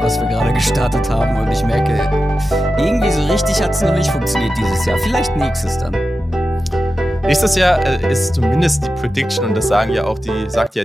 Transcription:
0.00 0.37 A1 loud
0.00 0.25 D4 medium
0.00 0.25 F#4 medium
0.00 0.25 A4 medium
0.00 0.10 F#5 medium
0.11 0.17 F#5 medium
0.18 0.25 F#5 medium
0.26 0.32 F#5 medium
0.40 0.76 G1 loud
0.40 0.56 D4 medium
0.40 0.56 G4 medium
0.40 0.56 B4 medium
0.40 0.48 D5 medium
0.40 0.47 A5 medium
0.48 0.55 A5 medium
0.56 0.62 A5 medium
0.63 0.82 D4 medium
0.63 0.83 B4 medium
0.63 0.70 A5 medium
0.68 0.83 G4 medium
0.68 0.78 A5 medium
0.79 1.04 G1 medium
0.79 0.85 A5 medium
0.92 1.24 D4 medium
0.92 1.24 G4 medium
0.92 1.24 B4 medium
0.92 1.06 D5 medium
0.92 1.06 G5 medium
1.07 1.68 G1 medium
1.21 1.27 E5 medium
1.21 1.27 G5 medium
1.28 1.34 G5 medium
1.35 1.41 G5 medium
1.42 1.62 G4 medium
1.42 1.48 G5 medium
1.47 1.62 D4 medium
1.47 1.62 B4 medium
1.47 1.55 G5 medium
1.56 1.63 G5 medium
1.64 1.70 G5 medium
1.71 1.96 D2 medium
1.71 1.96 D4 medium
1.71 1.96 G4 medium
1.71 1.96 B4 medium
1.71 1.77 G5 medium
1.78 1.84 G5 medium
1.85 1.93 G5 medium
1.98 2.47 G1 loud
1.98 2.06 D5 medium
1.98 2.04 G5 loud
2.05 2.12 G5 medium
2.11 2.35 D4 medium
2.11 2.35 G4 medium
2.11 2.35 A4 medium
2.11 2.21 G5 medium
2.22 2.28 G5 medium
2.29 2.36 G5 medium
2.37 2.44 G5 medium
2.51 2.87 G1 loud
2.51 2.67 D4 medium
2.51 2.67 G4 medium
2.51 2.67 B4 medium
2.51 2.59 B4 medium
2.51 2.57 E5 medium
2.58 2.63 E5 medium
2.64 2.72 E5 medium
2.74 2.93 D4 medium
2.74 2.93 B4 medium
2.74 2.79 E5 medium
2.78 2.93 G4 medium
2.78 2.86 E5 medium
2.87 3.14 G1 medium
2.87 2.95 E5 medium
3.02 3.35 D4 medium
3.02 3.35 G4 medium
3.02 3.35 A4 medium
3.02 3.27 D5 medium
3.02 3.27 F#5 loud
3.17 3.79 G1 medium
3.29 3.37 C5 medium
3.29 3.36 E5 medium
3.37 3.42 E5 medium
3.44 3.50 E5 medium
3.51 3.57 E5 medium
3.56 3.72 D4 medium
3.56 3.72 G4 medium
3.56 3.72 A4 medium
3.56 3.66 E5 medium
3.67 3.74 E5 medium
3.75 3.82 E5 medium
3.81 4.07 D2 medium
3.81 4.06 D4 medium
3.81 4.06 G4 medium
3.81 4.06 D5 medium
3.81 3.87 E5 medium
3.88 3.95 E5 medium
3.97 4.04 E5 medium
4.08 4.57 B1 loud
4.08 4.33 D5 medium
4.08 4.34 G5 loud
4.21 4.45 D4 medium
4.21 4.45 G4 medium
4.21 4.46 B4 loud
4.35 4.42 G5 medium
4.35 4.41 B5 loud
4.43 4.49 B5 medium
4.50 4.57 B5 medium
4.58 4.97 E1 loud
4.58 4.77 E4 medium
4.58 4.77 G4 medium
4.58 4.77 B4 medium
4.58 4.63 B5 medium
4.65 4.70 B5 medium
4.72 4.79 B5 medium
4.80 4.87 B5 medium
4.87 5.03 E4 medium
4.87 5.03 G4 medium
4.87 5.03 B4 medium
4.87 4.93 B5 medium
4.94 5.02 B5 medium
5.01 5.25 E1 medium
5.01 5.10 B5 medium
5.13 5.45 E4 medium
5.13 5.45 G4 medium
5.13 5.46 B4 medium
5.13 5.26 F#5 medium
5.13 5.26 A5 medium
5.27 5.89 E1 medium
5.41 8.26 E5 medium
5.41 8.26 G5 medium
5.66 5.82 E4 medium
5.66 5.82 G4 medium
5.66 5.82 B4 medium
5.93 6.17 B1 medium
5.93 6.17 E4 medium
5.93 6.17 G4 medium
5.93 6.17 B4 loud
6.19 6.68 E1 loud
6.32 6.56 E4 medium
6.32 6.56 G4 medium
6.32 6.56 B4 medium
6.72 7.08 E1 medium
6.72 6.88 E4 medium
6.72 6.88 G4 medium
6.72 6.88 B4 medium
6.97 7.14 E4 medium
6.97 7.14 G4 medium
6.97 7.14 B4 loud
7.11 7.35 E1 medium
7.23 7.56 E4 medium
7.23 7.56 G4 medium
7.23 7.56 D5 medium
7.38 8.00 E1 medium
7.76 7.93 E4 medium
7.76 7.93 G4 medium
7.76 7.93 B4 medium
8.03 8.27 F#2 medium
8.03 8.27 E4 medium
8.03 8.27 G4 medium
8.03 8.27 B4 loud
8.29 8.53 E2 loud
8.42 8.67 E4 medium
8.42 8.66 G4 medium
8.42 8.67 B4 loud
8.56 8.80 D2 medium
8.82 9.06 C2 medium
8.82 9.06 E4 medium
8.82 9.06 G4 medium
8.82 9.06 C5 medium
9.09 9.58 G2 medium
9.22 9.38 E4 medium
9.22 9.38 G4 medium
9.22 9.38 C5 medium
9.37 9.50 B4 medium
9.48 9.64 E4 medium
9.48 9.64 G4 medium
9.48 9.63 A4 medium
9.48 9.64 B4 medium
9.61 10.63 C2 medium
9.61 9.75 G4 medium
9.74 10.06 E4 medium
9.74 10.06 G4 medium
9.74 10.06 C5 medium
9.89 10.29 G4 medium
10.28 10.44 E4 medium
10.28 10.44 G4 medium
10.28 10.65 A4 medium
10.28 10.44 C5 medium
10.53 10.67 E4 medium
10.53 10.67 G4 soft
10.53 10.67 D5 medium

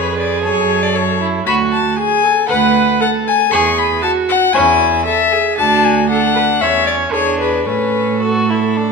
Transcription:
0.00 0.46 F2 medium
0.00 0.97 G#4 loud
0.00 0.41 B4 medium
0.00 0.18 C#5 loud
0.18 0.43 D5 medium
0.43 1.45 F#2 medium
0.43 1.42 A4 medium
0.43 0.84 C#5 loud
0.83 0.97 D5 loud
0.95 1.19 A4 medium
0.95 1.21 C#5 loud
1.20 1.45 E4 medium
1.46 1.88 D2 medium
1.46 1.98 F#4 medium
1.46 1.70 F#4 loud
1.46 1.55 B5 loud
1.72 1.97 A5 loud
1.97 2.24 G#4 loud
1.97 2.48 G#5 loud
2.23 2.48 A4 medium
2.48 2.92 D2 loud
2.48 2.73 B4 medium
2.48 3.02 B4 loud
2.48 3.00 F#5 loud
3.01 3.51 A4 loud
3.01 3.09 F#5 loud
3.27 3.53 G#5 loud
3.51 3.95 E2 loud
3.51 4.04 G#4 loud
3.51 3.76 G#4 loud
3.51 3.80 C#6 loud
3.79 4.02 B5 loud
4.02 4.53 F#4 loud
4.02 4.11 A5 loud
4.29 4.55 F#5 loud
4.53 4.97 E2 loud
4.53 4.79 C#4 medium
4.53 5.05 E4 medium
4.53 5.05 G#5 loud
5.05 5.33 A4 loud
5.05 5.57 E5 loud
5.32 5.59 G#4 medium
5.58 6.63 D2 loud
5.58 6.06 D4 medium
5.58 6.09 F#4 loud
5.58 5.86 A5 loud
5.84 6.09 G#5 loud
6.10 6.62 D4 medium
6.10 6.35 A4 loud
6.10 6.62 F#5 loud
6.36 6.44 B4 medium
6.61 7.13 E2 medium
6.61 7.14 C#4 medium
6.61 7.14 C#5 loud
6.61 6.86 E5 loud
6.87 6.95 D5 loud
7.12 7.68 E2 medium
7.12 7.68 D4 medium
7.12 7.66 G#4 medium
7.12 7.39 C#5 loud
7.40 7.66 B4 loud
7.66 8.91 A2 medium
7.66 8.21 C#4 medium
7.66 8.91 A4 medium
7.66 8.23 B4 loud
8.21 8.51 F#4 medium
8.21 8.91 A4 medium
8.50 8.78 E4 medium
8.77 8.91 D4 medium

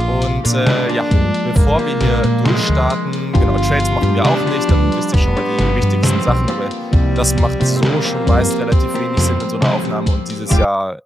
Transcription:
0.00 0.37 A#1 loud
0.00 1.05 F3 medium
0.00 1.06 A#3 medium
0.00 1.06 D4 medium
0.00 0.40 F4 loud
0.00 1.07 G#4 medium
0.00 closed hi-hat soft
0.21 muted clean electric guitar stroke soft
0.21 closed hi-hat medium
0.44 0.62 A#2 medium
0.44 0.66 A#3 medium
0.44 0.66 D4 medium
0.44 0.67 F4 medium
0.44 0.67 A#4 medium
0.44 closed hi-hat soft
0.66 1.58 D4 loud
0.66 snare loud
0.66 closed hi-hat medium
0.88 1.22 A#3 medium
0.88 1.22 D4 medium
0.88 1.23 F4 medium
0.88 1.23 G#4 loud
0.88 closed hi-hat soft
1.10 1.29 G2 medium
1.10 3.29 F3 loud
1.10 3.31 G#3 loud
1.10 3.30 A#3 medium
1.10 3.30 D4 medium
1.10 kick loud
1.10 closed hi-hat medium
1.34 closed hi-hat medium
1.55 1.74 G#1 medium
1.55 2.47 A#3 loud
1.55 muted clean electric guitar stroke soft
1.55 kick loud
1.55 closed hi-hat medium
1.78 2.12 A#3 loud
1.78 2.12 D4 medium
1.78 2.12 F4 loud
1.78 2.12 G4 loud
1.78 closed hi-hat soft
2.01 2.19 A#1 medium
2.01 snare medium
2.01 closed hi-hat medium
2.24 2.59 A#2 medium
2.24 closed hi-hat soft
2.44 3.13 G#3 loud
2.44 muted clean electric guitar stroke medium
2.44 snare loud
2.44 closed hi-hat medium
2.67 2.86 D2 medium
2.67 muted clean electric guitar stroke soft
2.90 closed hi-hat medium
3.13 closed hi-hat medium
3.33 3.95 G1 loud
3.33 4.63 F3 loud
3.33 3.57 B3 loud
3.33 4.64 B3 medium
3.33 3.57 D4 loud
3.33 4.64 D4 medium
3.33 4.25 F4 loud
3.33 3.58 F4 medium
3.33 3.58 G4 loud
3.33 4.65 G4 loud
3.33 kick loud
3.33 closed hi-hat medium
3.58 closed hi-hat soft
3.79 muted clean electric guitar stroke soft
3.79 closed hi-hat medium
4.01 4.20 G2 medium
4.01 4.24 B3 medium
4.01 4.24 D4 medium
4.01 4.24 F4 medium
4.01 4.24 G4 loud
4.01 closed hi-hat medium
4.24 5.15 D4 loud
4.24 snare loud
4.24 closed hi-hat medium
4.46 4.80 B3 medium
4.46 4.80 D4 medium
4.46 4.81 F4 medium
4.46 4.81 G4 medium
4.46 closed hi-hat soft
4.68 4.88 D2 medium
4.68 6.45 F3 loud
4.68 6.46 G3 medium
4.68 6.46 D4 medium
4.68 6.46 B4 loud
4.68 kick loud
4.68 closed hi-hat medium
4.92 closed hi-hat medium
5.13 5.32 F1 medium
5.13 6.04 B3 loud
5.13 muted clean electric guitar stroke soft
5.13 kick loud
5.13 closed hi-hat medium
5.36 5.70 B3 loud
5.36 5.70 D4 loud
5.36 5.70 F4 loud
5.36 5.70 G4 loud
5.36 closed hi-hat soft
5.59 5.77 G1 medium
5.59 snare medium
5.59 closed hi-hat medium
5.82 6.17 G2 medium
5.82 closed hi-hat medium
6.03 6.71 C4 loud
6.03 muted clean electric guitar stroke medium
6.03 snare loud
6.03 closed hi-hat medium
6.26 6.44 B1 medium
6.26 muted clean electric guitar stroke soft
6.48 7.20 A#3 medium
6.48 7.20 C4 medium
6.48 7.21 F4 medium
6.48 7.21 G4 medium
6.48 closed hi-hat medium
6.71 closed hi-hat medium
6.91 7.53 C2 loud
6.91 8.21 F3 medium
6.91 7.78 G3 loud
6.91 8.21 A#3 medium
6.91 8.22 C4 medium
6.91 8.23 G4 medium
6.91 kick loud
6.91 closed hi-hat medium
7.16 closed hi-hat soft
7.37 muted clean electric guitar stroke soft
7.37 kick medium
7.37 closed hi-hat medium
7.60 7.79 C3 medium
7.60 7.82 A#3 medium
7.60 7.82 C4 medium
7.60 7.83 F4 medium
7.60 7.83 G4 medium
7.60 closed hi-hat medium
7.77 7.83 C4 medium
7.82 8.73 A#3 loud
7.82 snare loud
7.82 closed hi-hat medium
8.05 8.39 A#3 medium
8.05 8.39 C4 medium
8.05 8.39 F4 medium
8.05 8.39 G4 medium
8.05 closed hi-hat soft
8.25 8.46 G2 medium
8.25 10.45 F3 medium
8.25 10.45 A#3 medium
8.25 10.46 C4 medium
8.25 10.46 G4 loud
8.25 kick loud
8.25 closed hi-hat medium
8.51 closed hi-hat medium
8.71 10.06 C4 medium
8.71 muted clean electric guitar stroke soft
8.71 kick loud
8.71 closed hi-hat medium
8.94 9.28 A#3 loud
8.94 9.28 C4 medium
8.94 9.28 F4 loud
8.94 9.29 G4 loud
8.94 closed hi-hat soft
9.17 9.35 F2 medium
9.17 snare medium
9.17 closed hi-hat medium
9.40 closed hi-hat medium
9.61 muted clean electric guitar stroke medium
9.61 snare loud
9.61 closed hi-hat medium
9.83 muted clean electric guitar stroke soft
9.83 closed hi-hat soft
10.06 kick medium
10.06 closed hi-hat medium
10.30 closed hi-hat medium
10.50 10.65 F1 loud
10.50 10.65 F3 loud
10.50 10.65 G#3 loud
10.50 10.65 G#3 medium
10.50 10.65 D4 medium
10.50 10.65 F4 loud
10.50 10.65 G4 loud
10.50 10.65 F5 medium
10.50 10.65 G5 medium
10.50 10.65 G5 loud
10.50 10.65 D6 medium
10.50 kick loud
10.50 closed hi-hat medium

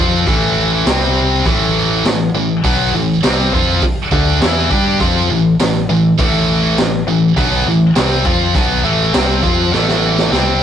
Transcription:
0.00 0.25 F2 medium
0.00 0.27 F3 medium
0.00 0.27 C4 medium
0.00 0.27 F4 medium
0.27 0.82 A1 medium
0.27 0.86 A2 medium
0.27 0.86 E3 medium
0.27 0.86 A3 medium
0.27 kick loud
0.27 open hi-hat soft
0.86 1.41 C2 medium
0.86 1.45 C3 medium
0.86 1.45 G3 medium
0.86 1.45 C4 loud
0.86 snare loud
0.86 open hi-hat medium
1.46 2.01 A1 medium
1.46 2.04 A2 medium
1.46 2.04 E3 medium
1.46 2.04 A3 medium
1.46 kick loud
1.46 open hi-hat soft
2.05 2.32 A1 medium
2.05 2.28 A2 medium
2.05 2.29 E3 medium
2.05 snare loud
2.05 open hi-hat medium
2.35 2.62 A1 medium
2.35 2.58 A2 medium
2.35 2.59 E3 medium
2.64 2.91 B1 medium
2.64 2.93 B2 medium
2.64 2.93 F#3 loud
2.64 2.93 B3 medium
2.64 kick medium
2.64 open hi-hat medium
2.94 3.21 A1 medium
2.94 3.17 A2 medium
2.94 3.17 E3 medium
3.23 3.50 C2 medium
3.23 3.52 C3 loud
3.23 3.52 G3 loud
3.23 3.52 C4 loud
3.23 snare loud
3.23 open hi-hat medium
3.52 3.80 F2 medium
3.52 3.81 F3 medium
3.52 3.82 C4 medium
3.52 3.82 F4 loud
3.52 kick loud
3.82 kick loud
3.82 open hi-hat medium
4.12 4.39 D2 medium
4.12 4.41 D3 medium
4.12 4.41 A3 medium
4.12 4.41 D4 loud
4.12 kick medium
4.41 4.69 E2 medium
4.41 4.70 E3 medium
4.41 4.70 B3 medium
4.41 4.70 E4 loud
4.41 snare loud
4.41 open hi-hat medium
4.71 4.98 G2 medium
4.71 4.99 G3 medium
4.71 4.99 D4 medium
4.71 5.00 G4 medium
4.71 kick medium
5.00 5.28 F2 medium
5.00 5.29 F3 medium
5.00 5.29 C4 medium
5.00 5.29 F4 medium
5.00 kick medium
5.00 open hi-hat medium
5.30 5.58 A1 medium
5.30 5.53 A2 medium
5.30 5.54 E3 medium
5.59 5.87 A1 medium
5.59 5.83 A2 medium
5.59 5.84 E3 medium
5.59 snare loud
5.59 open hi-hat medium
5.89 6.17 A1 medium
5.89 6.13 A2 medium
5.89 6.13 E3 medium
6.19 6.74 A1 medium
6.19 6.77 A2 loud
6.19 6.77 E3 medium
6.19 6.77 A3 loud
6.19 kick loud
6.19 open hi-hat medium
6.78 7.05 A1 medium
6.78 7.02 A2 medium
6.78 7.02 E3 medium
6.78 snare loud
6.78 open hi-hat medium
7.07 7.35 A1 medium
7.07 7.31 A2 medium
7.07 7.31 E3 medium
7.37 7.64 B1 medium
7.37 7.65 B2 medium
7.37 7.66 F#3 medium
7.37 7.66 B3 medium
7.37 kick medium
7.37 open hi-hat medium
7.66 7.94 A1 medium
7.66 7.90 A2 medium
7.66 7.90 E3 medium
7.95 8.24 C2 medium
7.95 8.25 C3 medium
7.95 8.25 G3 medium
7.95 8.25 C4 loud
7.95 snare loud
7.95 open hi-hat medium
8.25 8.53 F2 medium
8.25 8.54 F3 medium
8.25 8.54 C4 loud
8.25 8.55 F4 loud
8.25 kick loud
8.55 8.82 B1 medium
8.55 8.83 B2 medium
8.55 8.84 F#3 medium
8.55 8.84 B3 loud
8.55 kick loud
8.55 open hi-hat medium
8.84 9.12 A1 medium
8.84 9.13 A2 medium
8.84 9.13 E3 loud
8.84 9.13 A3 medium
9.13 9.41 C2 medium
9.13 9.42 C3 medium
9.13 9.43 G3 medium
9.13 9.42 C4 loud
9.13 snare loud
9.13 open hi-hat medium
9.43 9.71 F2 medium
9.43 9.72 F3 medium
9.43 9.72 C4 medium
9.43 9.72 F4 medium
9.43 kick loud
9.72 10.28 A1 medium
9.72 10.30 A2 medium
9.72 10.31 E3 medium
9.72 10.31 A3 medium
9.72 snare soft
9.88 snare medium
10.18 snare medium
10.31 10.62 C2 medium
10.31 10.62 C3 medium
10.31 10.62 G3 loud
10.31 10.62 C4 loud
10.31 snare medium

